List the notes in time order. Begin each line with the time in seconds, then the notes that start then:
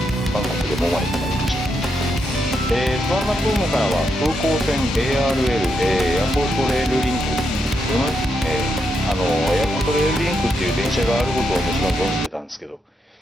Already playing: B1 F#2 B2 D3 B3 F#4 B4
0.01 B1 F#2
0.09 B1 F#2, kick, open hi-hat
0.26 B0 B1 F#2, kick
0.36 B1 F#2
0.43 A1 B1 F#2 B2, snare, open hi-hat
0.60 F#1 B1 F#2 B2, kick
0.70 B1 F#2, snare
0.77 B0 B1 F#2 B2, kick, open hi-hat
0.96 B0 B1 F#2 A5
1.05 B1 F#2
1.13 B0 B1 F#2, snare, open hi-hat
1.31 B0 B1 F#2
1.40 B1 F#2
1.46 C1 C2 G2 C3 G3 G4 F#5, kick, open hi-hat
1.65 E1 C2 G2 E5, kick
1.74 C2 G2
1.81 F1 F2 C3 F3 F4 F5, snare, open hi-hat
2.00 F2 C3 F3, snare
2.08 F2 C3
2.16 C1 C2 G2 C3 E3 C4 G4, kick, crash
2.34 G1 B3 D5, crash
2.51 C1 C2 G2 C3 C4 E5, snare, crash
2.62 snare
2.68 C2 G2 C3 E4 G5, kick, crash
2.86 C1 C2 G2 C3, kick, crash
3.03 C1 C2 G2 C3, crash
3.20 C1 C2 G2 C3, snare, crash
3.38 F#1 C2 G2 C3 C4 E5, crash
3.48 snare
3.56 G1 G2 D3 G3 B3 E5, kick, crash
3.73 D2, crash
3.90 G1 G2 D3 G3, snare, crash
3.99 D5, snare
4.08 G2 D3 G3 B3 D5, kick, crash
4.25 G1 G2 D3 G3 B3 D5, kick, crash
4.42 G1 G2 D3 G3, crash
4.60 G1 G2 D3 G3, snare, crash
4.76 B0 G2 D3 G3, crash
4.95 C1 C2 G2 C3 E3 C4, kick, crash
5.12 G1 B3 D5, crash
5.29 C1 C2 G2 C3 C4 E5, snare, crash
5.39 snare
5.45 C2 G2 C3 D4 F#5, kick, crash
5.63 C1 C2 G2 C3 E4 G5, kick, crash
5.81 C1 C2 G2 C3, crash
5.98 C1 C2 G2 C3 C4 F#5, snare, crash
6.15 E1 C2 G2 C3 C4 E5, crash
6.27 snare
6.33 D1 D2 A2 D3 F#3 D4 A4 F#5, kick, crash
6.49 A1 E4 G5, crash
6.67 D1 D2 A2 D3 D4 F#5, snare, crash
6.79 snare
6.85 D2 A2 D3, kick, crash
7.02 D1 D2 A2 D3, kick, crash
7.19 D1 A2 D3, crash
7.24 D2
7.37 D1 D2 A2 D3, snare, crash
7.54 D1 D2 A2 D3, crash
7.65 snare
7.71 C1 C2 G2 C3 G3 E4 C5, kick, crash
7.89 G1 C4 E5, crash
8.06 C1 C2 G2 C3 C4 F#5, snare, crash
8.17 snare
8.23 C2 G2 C3 E4 G5, kick, crash
8.40 C1 C2 G2 C3, kick, crash
8.58 C1 C2 G2 C3, crash
8.70 D#4
8.75 C1 C2 G2 C3 F#5, snare, crash
8.92 C1 C2 G2 C3 C4 E5, crash
9.10 G1 G2 D3 G3 D4 B4, kick, crash
9.27 D2 D4 F#5, crash
9.44 G1 G2 D3 G3 D4 G5, snare, crash
9.62 G2 D3 G3, kick, crash
9.77 G1 G2 D3 G4 B5
9.81 G3, kick, crash
9.98 G1 G2 D3 G3, crash
10.13 G1 G2 D3 G3 D4 A5, snare, crash
10.30 B0 G2 D3 G3 E4 G5, crash
10.50 C1 C2 G2 C3 G3 E4 C5, kick, crash
10.65 G1 B3 D5, crash
10.84 C1 C2 G2 C3 C4 E5, snare, crash
10.95 snare
11.01 C2 G2 C3, kick, crash
11.17 C1 C2 G2 C3 E4 G5, kick, crash
11.37 C1 C2 G2 C3, crash
11.53 C1 C2 G2 C3 E4 G5, snare, crash
11.59 C3
11.71 C#1 C2 G2 C3 D4 F#5, crash
11.82 snare
11.89 D1 D2 A2 D3 A3 F#4 D5, kick, crash
12.06 A1, crash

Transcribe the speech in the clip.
バンコクで揉まれてまいりました。えースワンナプームからは空港線 ARL、えーエアポートレールリンクっていうんですけどもね、えーあの、エアポートレールリンクっていう電車があることはもちろん存じてたんですけど、